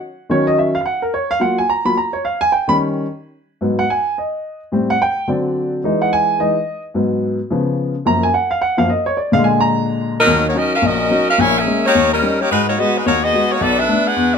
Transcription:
0.30 grand piano D#3 F#3 C#4 C#5
0.47 grand piano D#5
0.59 grand piano E5
0.75 grand piano F5
0.81 grand piano F5
0.86 grand piano F#5
1.02 grand piano A#4
1.14 grand piano C#5
1.31 grand piano F5
1.40 grand piano F#3 A#3 F4 F#5
1.58 grand piano G#5
1.69 grand piano A#5
1.85 grand piano F#3 A#3 F4 B5
1.97 grand piano A#5
2.13 grand piano C#5
2.25 grand piano F5
2.41 grand piano G#5
2.52 grand piano G5
2.68 grand piano D#3 G3 C#4 B5
3.61 grand piano G#2 F#3 B3
3.79 grand piano F#5
3.90 grand piano G#5
4.18 grand piano D#5
4.72 grand piano A2 G3 C4
4.90 grand piano F#5
5.02 grand piano G5
5.28 grand piano D3 F#3 C4 D5
5.84 grand piano E3 G#3 D#4
6.02 grand piano F#5
6.13 grand piano G#5
6.39 grand piano E3 G#3 D#4 D#5
6.94 grand piano G#2 F#3 B3
7.50 grand piano C#3 F3 B3
8.05 grand piano F#2 F3 A#3 A#5
8.23 grand piano G#5
8.34 grand piano F#5
8.51 grand piano F5
8.61 grand piano F#5
8.77 grand piano F#2 F3 A#3 F5
8.89 grand piano D#5
9.06 grand piano C#5
9.17 grand piano D5
9.32 grand piano A#2 D3 G#3 F5
9.44 grand piano G#5
9.60 grand piano A#5
10.20 saxophone section F#3 C#4 D#4 A#4
10.27 grand piano D#2 D#3
10.49 saxophone section A#3 D#4 F#4 C#5
10.54 grand piano F#3 C#4 D#4, saxophone section C#4 F#4 A#4 D#5
10.75 saxophone section C#4 F#4 A#4 F5
10.82 grand piano A#1, saxophone section C#4
10.86 saxophone section F#4 A#4 D#5
11.11 grand piano F#3 C#4 D#4
11.30 saxophone section C#4 F#4 A#4 F5
11.38 grand piano A#1, saxophone section E4 A#4 C#5 G#5
11.58 saxophone section C#4 G#4 A#4 E5
11.67 grand piano G#3 A#3 C#4
11.87 saxophone section A#3 D#4 G4 C#5
11.95 grand piano D#2
12.14 saxophone section G3 C#4 D#4 A#4
12.22 grand piano G3 C#4 D#4
12.41 saxophone section A#3 D#4 G4 C#5
12.51 grand piano G#2, saxophone section G#3 D#4 F#4 B4
12.69 saxophone section A#3 D#4 F#4 C#5
12.78 grand piano G#3 B3 F#4, saxophone section B3 F#4 G#4 D#5
12.97 saxophone section G#3 D#4 F#4 B4
13.06 grand piano D#2, saxophone section A#3 D#4 F#4 C#5
13.24 saxophone section B3 F#4 G#4 D#5
13.34 grand piano G#3 B3 F#4
13.52 saxophone section A#3 D#4 F#4 C#5
13.61 grand piano B1, saxophone section B3 F#4 A4 D5
13.79 saxophone section D4 A4 B4 E5
13.89 grand piano A3 B3 D4
14.07 saxophone section D4 G#4 B4 F#5
14.16 grand piano E2

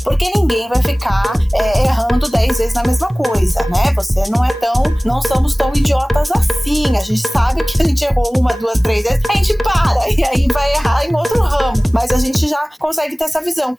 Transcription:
0.10 fm bass D#1
0.25 shaker
0.35 kick, shaker
0.50 cross-stick, shaker
0.75 fm bass A#1, shaker
0.85 kick, cross-stick, shaker
1.00 shaker
1.10 fm bass D#1, mid tom
1.25 cross-stick, shaker
1.35 fm bass D#1, kick, shaker
1.50 shaker
1.60 cross-stick
1.74 fm bass D#1, mid tom, shaker
1.85 kick, shaker
2.00 shaker
2.10 fm bass D#1, cross-stick
2.25 shaker
2.35 fm bass D#1, kick, shaker
2.50 cross-stick, shaker
2.75 shaker
2.85 kick, cross-stick, shaker
3.00 shaker
3.10 mid tom
3.25 cross-stick, shaker
3.35 fm bass D#1, kick, shaker
3.50 shaker
3.60 cross-stick
3.75 fm bass D#1, shaker
3.85 kick, shaker
4.00 shaker
4.10 fm bass D#1
4.25 shaker
4.35 kick, shaker
4.50 cross-stick, shaker
4.75 fm bass D#1, shaker
4.85 kick, cross-stick, shaker
5.00 shaker
5.10 mid tom
5.25 cross-stick, shaker
5.35 fm bass D#1, kick, shaker
5.50 shaker
5.60 cross-stick
5.75 fm bass D#1, mid tom, shaker
5.85 kick, shaker
6.00 shaker
6.10 fm bass D#1, cross-stick
6.25 shaker
6.35 fm bass D#1, kick, shaker
6.50 cross-stick, shaker
6.75 shaker
6.85 kick, cross-stick, shaker
7.00 shaker
7.10 mid tom
7.25 cross-stick, shaker
7.35 fm bass D#1, kick, shaker
7.50 shaker
7.60 cross-stick
7.75 fm bass D#1, shaker
7.85 kick, shaker
8.00 shaker
8.10 fm bass D#1
8.25 shaker
8.35 kick, shaker
8.50 cross-stick, shaker
8.75 fm bass A#1, shaker
8.85 kick, cross-stick, shaker
9.00 shaker
9.10 fm bass D#1, mid tom
9.25 cross-stick, shaker
9.35 fm bass D#1, kick, shaker
9.50 shaker
9.60 cross-stick
9.75 fm bass D#1, mid tom, shaker
9.85 kick, shaker
10.00 shaker
10.10 fm bass D#1
10.25 shaker
10.35 fm bass D#1, kick, shaker
10.50 cross-stick, shaker
10.75 shaker
10.85 kick, cross-stick, shaker
11.00 shaker
11.10 mid tom
11.25 cross-stick, shaker
11.35 fm bass D#1, kick, shaker
11.50 shaker
11.60 cross-stick
11.75 fm bass D#1, mid tom, shaker
11.85 kick, shaker
12.00 shaker
12.10 fm bass D#1, cross-stick
12.25 shaker
12.35 kick, shaker

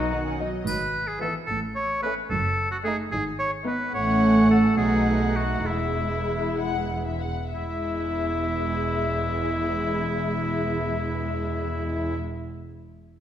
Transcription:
Already playing: double bass section B1, cello section B2, violin section D#4, oboe F#4
0.12 viola section D#3, violin section F#5
0.26 violin section C#4
0.40 viola section F#3, violin section D#4 D#5
0.67 double bass section G#1, cello section G#2, oboe B4, triangle
1.07 oboe G#4
1.21 viola section E3, violin section B3 E5, oboe A4
1.47 double bass section A1, cello section A2, oboe A4
1.75 oboe C#5
2.03 viola section A3, violin section C#4 E5, oboe B4
2.30 double bass section F#1, cello section F#2, oboe A4
2.71 oboe F#4
2.84 viola section A3, violin section D#4 D#5, oboe G#4
3.12 double bass section G#1, cello section G#2, oboe G#4
3.39 oboe C#5
3.65 viola section B3, violin section D#4 D#5, oboe B4
3.93 double bass section A1, cello section A2, viola section A3, violin section C#4 F#5, oboe C#5
4.51 oboe A4
4.77 double bass section B1, cello section B2, viola section A3, violin section D#4 F#5, oboe G#4
5.36 oboe F#4
5.66 double bass section E1, cello section E2, viola section G#3, violin section E4 E5, oboe E4
6.58 violin section F#5
7.07 violin section E5
7.21 violin section F#5
7.54 double bass section E1, cello section E2, viola section G#3, oboe E4, violin section E4 E5

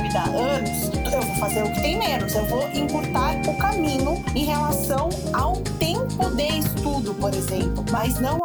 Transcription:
Already playing: fretless electric bass C#2, ambient pad C#3 E3 G#3 A#3 E4, flute G#5
0.10 open hi-hat, shaker
0.24 fretless electric bass C#2, fm electric piano A#3 E4 G#4 C#5, low conga, shaker
0.38 flute F5, shaker
0.54 fretless electric bass D#2, shaker
0.65 ambient pad D#3 G3 C#4 F4, open hi-hat, high conga, shaker
0.80 fm electric piano G3 D#4 F4 D#5, shaker
0.92 fretless electric bass D#2, fm electric piano G3 D#4 F4 C#5, flute G5, kick, shaker
1.09 shaker
1.21 mid tom, open hi-hat, shaker
1.36 fretless electric bass D#2, high conga, shaker
1.50 flute F5, shaker
1.65 shaker
1.75 fretless electric bass C#2, fm electric piano G3 D#4 F4 D#5, kick, open hi-hat, shaker
1.93 shaker
2.05 fretless electric bass D#2, flute D#5, cross-stick, shaker
2.20 mid tom, high conga, low conga, shaker
2.30 fm electric piano G3 D#4 F4 C#5, kick, open hi-hat, shaker
2.49 fretless electric bass D#2, shaker
2.61 flute F5, shaker
2.73 fretless electric bass D#2, fm electric piano G3 D#4 F4 D#5, shaker
2.87 flute G5, open hi-hat, high conga, shaker
3.03 mid tom, shaker
3.11 fm electric piano G3 D#4
3.16 fretless electric bass D#2, fm electric piano F4 C#5, kick, shaker
3.31 shaker
3.44 mid tom, open hi-hat, shaker
3.59 fretless electric bass D#2, kick, high bongo, high conga, shaker
3.72 shaker
3.86 low conga, shaker
3.97 fretless electric bass C#2, fm electric piano G3 D#4 F4 C#5, kick, open hi-hat, high bongo, shaker
4.15 shaker
4.27 fretless electric bass D#2, kick, cross-stick, shaker
4.42 high conga, shaker
4.55 open hi-hat, shaker
4.68 fretless electric bass C#2, fm electric piano G3 D#4 F4 C#5, low conga, shaker
4.83 shaker
4.98 fretless electric bass D#2, kick, mid tom, shaker
5.11 open hi-hat, high conga, shaker
5.23 fm electric piano G3 D#4 F4 D#5, shaker
5.36 fretless electric bass G#1, fm electric piano G#3 C4 G4 A#4, ambient pad G#3 C4 G5, steel pan G4, kick, shaker
5.54 shaker
5.66 steel pan G#4, mid tom, open hi-hat, shaker
5.82 fretless electric bass G#1, high conga, shaker
5.94 steel pan A#4, shaker
6.10 shaker
6.19 fretless electric bass D#2, fm electric piano G#3 C4 C5 G5, steel pan A#4, kick, open hi-hat, shaker
6.37 shaker
6.49 fretless electric bass G#1, steel pan D#5, cross-stick, shaker
6.65 mid tom, high conga, low conga, shaker
6.75 fm electric piano G#3 C4 G4 A#4, steel pan G4, kick, open hi-hat, shaker
6.93 fretless electric bass G#1, shaker
7.05 steel pan G4, shaker
7.18 fretless electric bass G#1, fm electric piano G#3 C4 G4 C5, shaker
7.32 steel pan G#4, open hi-hat, high conga, shaker
7.48 mid tom, shaker
7.56 fm electric piano G#3 C4, steel pan A#4, kick
7.60 fretless electric bass G#1, fm electric piano A#4 G5, shaker
7.76 shaker
7.87 steel pan A#4, mid tom, open hi-hat, shaker
8.03 fretless electric bass G#1, kick, high bongo, high conga, shaker
8.15 steel pan D#5, shaker
8.31 low conga, shaker

